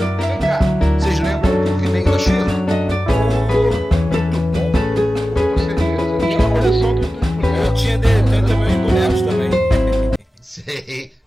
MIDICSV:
0, 0, Header, 1, 6, 480
1, 0, Start_track
1, 0, Key_signature, 3, "major"
1, 0, Tempo, 413793
1, 1663, Time_signature, 4, 2, 24, 8
1, 11782, End_track
2, 0, Start_track
2, 0, Title_t, "Grand piano"
2, 0, Program_c, 0, 0
2, 0, Control_c, 0, 64, 127
2, 0, Note_on_c, 0, 64, 47
2, 0, Note_on_c, 0, 70, 42
2, 0, Note_on_c, 0, 74, 50
2, 1184, Note_on_c, 0, 81, 57
2, 1407, Note_off_c, 0, 81, 0
2, 1422, Note_on_c, 0, 76, 54
2, 1608, Note_off_c, 0, 64, 0
2, 1627, Note_off_c, 0, 70, 0
2, 1632, Note_on_c, 0, 66, 46
2, 1641, Note_off_c, 0, 74, 0
2, 1646, Note_off_c, 0, 76, 0
2, 1650, Note_on_c, 0, 69, 43
2, 1676, Control_c, 0, 64, 0
2, 1679, Note_on_c, 0, 73, 44
2, 1699, Note_on_c, 0, 62, 48
2, 1872, Control_c, 0, 64, 127
2, 3528, Note_off_c, 0, 66, 0
2, 3538, Note_off_c, 0, 69, 0
2, 3550, Note_on_c, 0, 64, 48
2, 3553, Note_off_c, 0, 73, 0
2, 3563, Note_off_c, 0, 62, 0
2, 3575, Note_on_c, 0, 80, 46
2, 3599, Note_on_c, 0, 71, 43
2, 3600, Control_c, 0, 64, 0
2, 3616, Note_on_c, 0, 73, 52
2, 3785, Control_c, 0, 64, 127
2, 5446, Note_off_c, 0, 64, 0
2, 5459, Note_off_c, 0, 80, 0
2, 5471, Note_off_c, 0, 71, 0
2, 5480, Note_off_c, 0, 73, 0
2, 5517, Control_c, 0, 64, 0
2, 11782, End_track
3, 0, Start_track
3, 0, Title_t, "Nylon-string guitar"
3, 0, Program_c, 1, 24
3, 20, Note_on_c, 1, 74, 78
3, 268, Note_off_c, 1, 74, 0
3, 268, Note_on_c, 1, 76, 80
3, 479, Note_off_c, 1, 76, 0
3, 497, Note_on_c, 1, 76, 94
3, 928, Note_off_c, 1, 76, 0
3, 1700, Note_on_c, 1, 69, 85
3, 2355, Note_off_c, 1, 69, 0
3, 2417, Note_on_c, 1, 73, 94
3, 2633, Note_off_c, 1, 73, 0
3, 2660, Note_on_c, 1, 74, 98
3, 2895, Note_off_c, 1, 74, 0
3, 2895, Note_on_c, 1, 73, 84
3, 3113, Note_off_c, 1, 73, 0
3, 3142, Note_on_c, 1, 75, 96
3, 3356, Note_off_c, 1, 75, 0
3, 3377, Note_on_c, 1, 74, 87
3, 3631, Note_off_c, 1, 74, 0
3, 3631, Note_on_c, 1, 73, 86
3, 3840, Note_off_c, 1, 73, 0
3, 3859, Note_on_c, 1, 69, 82
3, 4074, Note_off_c, 1, 69, 0
3, 4108, Note_on_c, 1, 68, 72
3, 4318, Note_off_c, 1, 68, 0
3, 4336, Note_on_c, 1, 71, 92
3, 4576, Note_off_c, 1, 71, 0
3, 4576, Note_on_c, 1, 73, 87
3, 4792, Note_off_c, 1, 73, 0
3, 4800, Note_on_c, 1, 69, 97
3, 4805, Note_off_c, 1, 69, 0
3, 4805, Note_on_c, 1, 69, 88
3, 4940, Note_off_c, 1, 69, 0
3, 5283, Note_on_c, 1, 71, 97
3, 5513, Note_off_c, 1, 71, 0
3, 5518, Note_on_c, 1, 69, 94
3, 5733, Note_off_c, 1, 69, 0
3, 5766, Note_on_c, 1, 68, 85
3, 6244, Note_off_c, 1, 68, 0
3, 6258, Note_on_c, 1, 68, 85
3, 6464, Note_off_c, 1, 68, 0
3, 6490, Note_on_c, 1, 69, 88
3, 6722, Note_off_c, 1, 69, 0
3, 6734, Note_on_c, 1, 64, 75
3, 7207, Note_off_c, 1, 64, 0
3, 7220, Note_on_c, 1, 64, 83
3, 7694, Note_off_c, 1, 64, 0
3, 7705, Note_on_c, 1, 66, 75
3, 8130, Note_off_c, 1, 66, 0
3, 9859, Note_on_c, 1, 64, 76
3, 10078, Note_off_c, 1, 64, 0
3, 10092, Note_on_c, 1, 64, 81
3, 10323, Note_off_c, 1, 64, 0
3, 10338, Note_on_c, 1, 66, 82
3, 10559, Note_off_c, 1, 66, 0
3, 10573, Note_on_c, 1, 66, 76
3, 10797, Note_off_c, 1, 66, 0
3, 10802, Note_on_c, 1, 68, 85
3, 11038, Note_off_c, 1, 68, 0
3, 11048, Note_on_c, 1, 72, 88
3, 11782, Note_off_c, 1, 72, 0
3, 11782, End_track
4, 0, Start_track
4, 0, Title_t, "Nylon-string guitar"
4, 0, Program_c, 2, 24
4, 0, Note_on_c, 2, 54, 56
4, 208, Note_on_c, 2, 62, 55
4, 214, Note_on_c, 2, 64, 60
4, 219, Note_on_c, 2, 70, 61
4, 677, Note_off_c, 2, 54, 0
4, 697, Note_on_c, 2, 54, 57
4, 898, Note_off_c, 2, 62, 0
4, 900, Note_off_c, 2, 64, 0
4, 903, Note_off_c, 2, 70, 0
4, 931, Note_on_c, 2, 62, 55
4, 939, Note_on_c, 2, 64, 56
4, 940, Note_on_c, 2, 70, 64
4, 1620, Note_off_c, 2, 62, 0
4, 1622, Note_off_c, 2, 64, 0
4, 1623, Note_off_c, 2, 70, 0
4, 1636, Note_off_c, 2, 54, 0
4, 1660, Note_on_c, 2, 54, 60
4, 1664, Note_on_c, 2, 61, 60
4, 1670, Note_on_c, 2, 69, 62
4, 1671, Note_on_c, 2, 62, 58
4, 2344, Note_off_c, 2, 61, 0
4, 2346, Note_off_c, 2, 62, 0
4, 2348, Note_off_c, 2, 69, 0
4, 2385, Note_on_c, 2, 61, 64
4, 2392, Note_on_c, 2, 62, 66
4, 2397, Note_on_c, 2, 69, 72
4, 2598, Note_off_c, 2, 54, 0
4, 2622, Note_on_c, 2, 54, 57
4, 3066, Note_off_c, 2, 61, 0
4, 3069, Note_off_c, 2, 62, 0
4, 3072, Note_off_c, 2, 69, 0
4, 3096, Note_on_c, 2, 61, 61
4, 3104, Note_on_c, 2, 62, 62
4, 3108, Note_on_c, 2, 69, 66
4, 3409, Note_off_c, 2, 61, 0
4, 3411, Note_off_c, 2, 62, 0
4, 3415, Note_off_c, 2, 69, 0
4, 3558, Note_off_c, 2, 54, 0
4, 3570, Note_on_c, 2, 57, 57
4, 3572, Note_on_c, 2, 61, 56
4, 3582, Note_on_c, 2, 68, 62
4, 3583, Note_on_c, 2, 71, 63
4, 4018, Note_off_c, 2, 61, 0
4, 4020, Note_off_c, 2, 68, 0
4, 4024, Note_off_c, 2, 71, 0
4, 4043, Note_on_c, 2, 61, 59
4, 4049, Note_on_c, 2, 68, 60
4, 4054, Note_on_c, 2, 71, 68
4, 4513, Note_off_c, 2, 57, 0
4, 4532, Note_on_c, 2, 52, 61
4, 4734, Note_off_c, 2, 61, 0
4, 4737, Note_off_c, 2, 68, 0
4, 4739, Note_off_c, 2, 71, 0
4, 4764, Note_on_c, 2, 61, 62
4, 4775, Note_on_c, 2, 71, 63
4, 5454, Note_off_c, 2, 61, 0
4, 5459, Note_off_c, 2, 71, 0
4, 5472, Note_off_c, 2, 52, 0
4, 5497, Note_on_c, 2, 57, 55
4, 5498, Note_on_c, 2, 61, 54
4, 5500, Note_on_c, 2, 68, 53
4, 5507, Note_on_c, 2, 71, 61
4, 6179, Note_off_c, 2, 61, 0
4, 6182, Note_off_c, 2, 68, 0
4, 6184, Note_off_c, 2, 71, 0
4, 6213, Note_on_c, 2, 61, 56
4, 6219, Note_on_c, 2, 68, 62
4, 6227, Note_on_c, 2, 71, 63
4, 6435, Note_off_c, 2, 57, 0
4, 6456, Note_on_c, 2, 52, 51
4, 6898, Note_off_c, 2, 61, 0
4, 6902, Note_off_c, 2, 68, 0
4, 6904, Note_off_c, 2, 71, 0
4, 6937, Note_on_c, 2, 61, 55
4, 6940, Note_on_c, 2, 68, 56
4, 6946, Note_on_c, 2, 71, 63
4, 7248, Note_off_c, 2, 61, 0
4, 7248, Note_off_c, 2, 68, 0
4, 7252, Note_off_c, 2, 71, 0
4, 7394, Note_off_c, 2, 52, 0
4, 7409, Note_on_c, 2, 57, 56
4, 7414, Note_on_c, 2, 61, 57
4, 7414, Note_on_c, 2, 68, 58
4, 7420, Note_on_c, 2, 71, 59
4, 7858, Note_off_c, 2, 61, 0
4, 7859, Note_off_c, 2, 68, 0
4, 7862, Note_off_c, 2, 71, 0
4, 7890, Note_on_c, 2, 61, 53
4, 7897, Note_on_c, 2, 68, 52
4, 7902, Note_on_c, 2, 71, 55
4, 8350, Note_off_c, 2, 57, 0
4, 8371, Note_on_c, 2, 52, 57
4, 8577, Note_off_c, 2, 61, 0
4, 8580, Note_off_c, 2, 68, 0
4, 8581, Note_off_c, 2, 71, 0
4, 8614, Note_on_c, 2, 61, 55
4, 8623, Note_on_c, 2, 67, 59
4, 8624, Note_on_c, 2, 71, 68
4, 8831, Note_off_c, 2, 52, 0
4, 9300, Note_off_c, 2, 61, 0
4, 9301, Note_off_c, 2, 67, 0
4, 9304, Note_off_c, 2, 71, 0
4, 9332, Note_on_c, 2, 44, 58
4, 9332, Note_on_c, 2, 54, 55
4, 9334, Note_on_c, 2, 60, 57
4, 9341, Note_on_c, 2, 64, 59
4, 9812, Note_off_c, 2, 54, 0
4, 9815, Note_off_c, 2, 60, 0
4, 9817, Note_off_c, 2, 64, 0
4, 10054, Note_on_c, 2, 54, 61
4, 10060, Note_on_c, 2, 60, 56
4, 10063, Note_on_c, 2, 64, 67
4, 10272, Note_off_c, 2, 44, 0
4, 10298, Note_on_c, 2, 44, 56
4, 10739, Note_off_c, 2, 54, 0
4, 10740, Note_off_c, 2, 60, 0
4, 10743, Note_off_c, 2, 64, 0
4, 10772, Note_on_c, 2, 54, 61
4, 10779, Note_on_c, 2, 60, 55
4, 10784, Note_on_c, 2, 64, 55
4, 11086, Note_off_c, 2, 54, 0
4, 11089, Note_off_c, 2, 60, 0
4, 11092, Note_off_c, 2, 64, 0
4, 11236, Note_off_c, 2, 44, 0
4, 11252, Note_on_c, 2, 44, 53
4, 11255, Note_on_c, 2, 54, 51
4, 11261, Note_on_c, 2, 60, 61
4, 11263, Note_on_c, 2, 64, 65
4, 11699, Note_off_c, 2, 54, 0
4, 11701, Note_off_c, 2, 60, 0
4, 11704, Note_off_c, 2, 64, 0
4, 11741, Note_on_c, 2, 54, 59
4, 11782, Note_off_c, 2, 44, 0
4, 11782, Note_off_c, 2, 54, 0
4, 11782, End_track
5, 0, Start_track
5, 0, Title_t, "Upright bass"
5, 0, Program_c, 3, 32
5, 0, Note_on_c, 3, 42, 95
5, 416, Note_off_c, 3, 42, 0
5, 459, Note_on_c, 3, 38, 77
5, 573, Note_off_c, 3, 38, 0
5, 702, Note_on_c, 3, 38, 86
5, 926, Note_off_c, 3, 38, 0
5, 940, Note_on_c, 3, 38, 84
5, 1616, Note_off_c, 3, 38, 0
5, 1662, Note_on_c, 3, 42, 99
5, 2336, Note_off_c, 3, 42, 0
5, 2382, Note_on_c, 3, 42, 85
5, 2494, Note_off_c, 3, 42, 0
5, 2625, Note_on_c, 3, 42, 89
5, 2847, Note_off_c, 3, 42, 0
5, 2860, Note_on_c, 3, 42, 87
5, 3535, Note_off_c, 3, 42, 0
5, 3576, Note_on_c, 3, 33, 94
5, 4253, Note_off_c, 3, 33, 0
5, 4295, Note_on_c, 3, 40, 87
5, 4410, Note_off_c, 3, 40, 0
5, 4534, Note_on_c, 3, 40, 88
5, 4761, Note_off_c, 3, 40, 0
5, 4774, Note_on_c, 3, 40, 84
5, 5451, Note_off_c, 3, 40, 0
5, 5497, Note_on_c, 3, 33, 88
5, 6172, Note_off_c, 3, 33, 0
5, 6211, Note_on_c, 3, 40, 75
5, 6327, Note_off_c, 3, 40, 0
5, 6450, Note_on_c, 3, 40, 82
5, 6678, Note_off_c, 3, 40, 0
5, 6691, Note_on_c, 3, 40, 75
5, 7369, Note_off_c, 3, 40, 0
5, 7412, Note_on_c, 3, 33, 90
5, 8090, Note_off_c, 3, 33, 0
5, 8134, Note_on_c, 3, 40, 78
5, 8248, Note_off_c, 3, 40, 0
5, 8373, Note_on_c, 3, 40, 81
5, 8600, Note_off_c, 3, 40, 0
5, 8610, Note_on_c, 3, 40, 81
5, 8838, Note_off_c, 3, 40, 0
5, 8851, Note_on_c, 3, 33, 84
5, 9301, Note_off_c, 3, 33, 0
5, 9334, Note_on_c, 3, 32, 90
5, 10011, Note_off_c, 3, 32, 0
5, 10063, Note_on_c, 3, 40, 78
5, 10174, Note_off_c, 3, 40, 0
5, 10297, Note_on_c, 3, 40, 80
5, 10522, Note_off_c, 3, 40, 0
5, 10543, Note_on_c, 3, 40, 84
5, 11216, Note_off_c, 3, 40, 0
5, 11258, Note_on_c, 3, 32, 88
5, 11782, Note_off_c, 3, 32, 0
5, 11782, End_track
6, 0, Start_track
6, 0, Title_t, "Drums"
6, 228, Note_on_c, 9, 38, 25
6, 344, Note_off_c, 9, 38, 0
6, 461, Note_on_c, 9, 36, 26
6, 461, Note_on_c, 9, 38, 25
6, 577, Note_off_c, 9, 36, 0
6, 577, Note_off_c, 9, 38, 0
6, 702, Note_on_c, 9, 36, 60
6, 704, Note_on_c, 9, 37, 58
6, 704, Note_on_c, 9, 38, 24
6, 818, Note_off_c, 9, 36, 0
6, 820, Note_off_c, 9, 37, 0
6, 820, Note_off_c, 9, 38, 0
6, 943, Note_on_c, 9, 38, 22
6, 1059, Note_off_c, 9, 38, 0
6, 1188, Note_on_c, 9, 38, 24
6, 1304, Note_off_c, 9, 38, 0
6, 1424, Note_on_c, 9, 36, 22
6, 1427, Note_on_c, 9, 38, 24
6, 1540, Note_off_c, 9, 36, 0
6, 1543, Note_off_c, 9, 38, 0
6, 1664, Note_on_c, 9, 36, 58
6, 1666, Note_on_c, 9, 37, 64
6, 1666, Note_on_c, 9, 38, 25
6, 1780, Note_off_c, 9, 36, 0
6, 1782, Note_off_c, 9, 37, 0
6, 1782, Note_off_c, 9, 38, 0
6, 1910, Note_on_c, 9, 38, 25
6, 2026, Note_off_c, 9, 38, 0
6, 2142, Note_on_c, 9, 37, 57
6, 2142, Note_on_c, 9, 38, 24
6, 2258, Note_off_c, 9, 37, 0
6, 2258, Note_off_c, 9, 38, 0
6, 2382, Note_on_c, 9, 36, 26
6, 2383, Note_on_c, 9, 38, 25
6, 2498, Note_off_c, 9, 36, 0
6, 2499, Note_off_c, 9, 38, 0
6, 2624, Note_on_c, 9, 36, 59
6, 2624, Note_on_c, 9, 38, 23
6, 2740, Note_off_c, 9, 36, 0
6, 2740, Note_off_c, 9, 38, 0
6, 2867, Note_on_c, 9, 37, 57
6, 2867, Note_on_c, 9, 38, 23
6, 2983, Note_off_c, 9, 37, 0
6, 2983, Note_off_c, 9, 38, 0
6, 3104, Note_on_c, 9, 38, 25
6, 3220, Note_off_c, 9, 38, 0
6, 3342, Note_on_c, 9, 36, 22
6, 3344, Note_on_c, 9, 38, 23
6, 3458, Note_off_c, 9, 36, 0
6, 3460, Note_off_c, 9, 38, 0
6, 3576, Note_on_c, 9, 37, 59
6, 3576, Note_on_c, 9, 38, 24
6, 3579, Note_on_c, 9, 36, 60
6, 3692, Note_off_c, 9, 37, 0
6, 3692, Note_off_c, 9, 38, 0
6, 3695, Note_off_c, 9, 36, 0
6, 3820, Note_on_c, 9, 38, 25
6, 3936, Note_off_c, 9, 38, 0
6, 4057, Note_on_c, 9, 38, 23
6, 4173, Note_off_c, 9, 38, 0
6, 4295, Note_on_c, 9, 38, 25
6, 4297, Note_on_c, 9, 36, 23
6, 4411, Note_off_c, 9, 38, 0
6, 4413, Note_off_c, 9, 36, 0
6, 4537, Note_on_c, 9, 36, 59
6, 4538, Note_on_c, 9, 37, 59
6, 4538, Note_on_c, 9, 38, 25
6, 4653, Note_off_c, 9, 36, 0
6, 4654, Note_off_c, 9, 37, 0
6, 4654, Note_off_c, 9, 38, 0
6, 4772, Note_on_c, 9, 38, 23
6, 4888, Note_off_c, 9, 38, 0
6, 5015, Note_on_c, 9, 38, 25
6, 5131, Note_off_c, 9, 38, 0
6, 5255, Note_on_c, 9, 36, 24
6, 5256, Note_on_c, 9, 38, 24
6, 5371, Note_off_c, 9, 36, 0
6, 5372, Note_off_c, 9, 38, 0
6, 5495, Note_on_c, 9, 37, 58
6, 5495, Note_on_c, 9, 38, 22
6, 5496, Note_on_c, 9, 36, 56
6, 5611, Note_off_c, 9, 37, 0
6, 5611, Note_off_c, 9, 38, 0
6, 5612, Note_off_c, 9, 36, 0
6, 5740, Note_on_c, 9, 38, 23
6, 5856, Note_off_c, 9, 38, 0
6, 5978, Note_on_c, 9, 37, 54
6, 5978, Note_on_c, 9, 38, 22
6, 6094, Note_off_c, 9, 37, 0
6, 6094, Note_off_c, 9, 38, 0
6, 6213, Note_on_c, 9, 36, 22
6, 6214, Note_on_c, 9, 38, 24
6, 6329, Note_off_c, 9, 36, 0
6, 6330, Note_off_c, 9, 38, 0
6, 6451, Note_on_c, 9, 38, 21
6, 6454, Note_on_c, 9, 36, 56
6, 6567, Note_off_c, 9, 38, 0
6, 6570, Note_off_c, 9, 36, 0
6, 6691, Note_on_c, 9, 37, 55
6, 6691, Note_on_c, 9, 38, 22
6, 6807, Note_off_c, 9, 37, 0
6, 6807, Note_off_c, 9, 38, 0
6, 6933, Note_on_c, 9, 38, 22
6, 7049, Note_off_c, 9, 38, 0
6, 7173, Note_on_c, 9, 36, 22
6, 7175, Note_on_c, 9, 38, 23
6, 7289, Note_off_c, 9, 36, 0
6, 7291, Note_off_c, 9, 38, 0
6, 7412, Note_on_c, 9, 37, 57
6, 7412, Note_on_c, 9, 38, 23
6, 7413, Note_on_c, 9, 36, 56
6, 7528, Note_off_c, 9, 37, 0
6, 7528, Note_off_c, 9, 38, 0
6, 7529, Note_off_c, 9, 36, 0
6, 7654, Note_on_c, 9, 38, 23
6, 7770, Note_off_c, 9, 38, 0
6, 7897, Note_on_c, 9, 38, 22
6, 8013, Note_off_c, 9, 38, 0
6, 8134, Note_on_c, 9, 36, 24
6, 8137, Note_on_c, 9, 38, 23
6, 8250, Note_off_c, 9, 36, 0
6, 8253, Note_off_c, 9, 38, 0
6, 8375, Note_on_c, 9, 36, 54
6, 8378, Note_on_c, 9, 37, 56
6, 8378, Note_on_c, 9, 38, 22
6, 8491, Note_off_c, 9, 36, 0
6, 8494, Note_off_c, 9, 37, 0
6, 8494, Note_off_c, 9, 38, 0
6, 8619, Note_on_c, 9, 38, 23
6, 8735, Note_off_c, 9, 38, 0
6, 8854, Note_on_c, 9, 38, 23
6, 8970, Note_off_c, 9, 38, 0
6, 9095, Note_on_c, 9, 36, 23
6, 9095, Note_on_c, 9, 38, 22
6, 9211, Note_off_c, 9, 36, 0
6, 9211, Note_off_c, 9, 38, 0
6, 9331, Note_on_c, 9, 37, 58
6, 9331, Note_on_c, 9, 38, 23
6, 9335, Note_on_c, 9, 36, 59
6, 9447, Note_off_c, 9, 37, 0
6, 9447, Note_off_c, 9, 38, 0
6, 9451, Note_off_c, 9, 36, 0
6, 9573, Note_on_c, 9, 38, 23
6, 9689, Note_off_c, 9, 38, 0
6, 9817, Note_on_c, 9, 37, 55
6, 9817, Note_on_c, 9, 38, 22
6, 9933, Note_off_c, 9, 37, 0
6, 9933, Note_off_c, 9, 38, 0
6, 10060, Note_on_c, 9, 36, 24
6, 10068, Note_on_c, 9, 38, 23
6, 10176, Note_off_c, 9, 36, 0
6, 10184, Note_off_c, 9, 38, 0
6, 10299, Note_on_c, 9, 36, 55
6, 10301, Note_on_c, 9, 38, 23
6, 10415, Note_off_c, 9, 36, 0
6, 10417, Note_off_c, 9, 38, 0
6, 10540, Note_on_c, 9, 37, 54
6, 10540, Note_on_c, 9, 38, 23
6, 10656, Note_off_c, 9, 37, 0
6, 10656, Note_off_c, 9, 38, 0
6, 10777, Note_on_c, 9, 38, 25
6, 10893, Note_off_c, 9, 38, 0
6, 11020, Note_on_c, 9, 36, 21
6, 11020, Note_on_c, 9, 38, 22
6, 11136, Note_off_c, 9, 36, 0
6, 11136, Note_off_c, 9, 38, 0
6, 11260, Note_on_c, 9, 36, 58
6, 11260, Note_on_c, 9, 37, 55
6, 11260, Note_on_c, 9, 38, 24
6, 11376, Note_off_c, 9, 36, 0
6, 11376, Note_off_c, 9, 37, 0
6, 11376, Note_off_c, 9, 38, 0
6, 11499, Note_on_c, 9, 38, 25
6, 11615, Note_off_c, 9, 38, 0
6, 11736, Note_on_c, 9, 38, 22
6, 11782, Note_off_c, 9, 38, 0
6, 11782, End_track
0, 0, End_of_file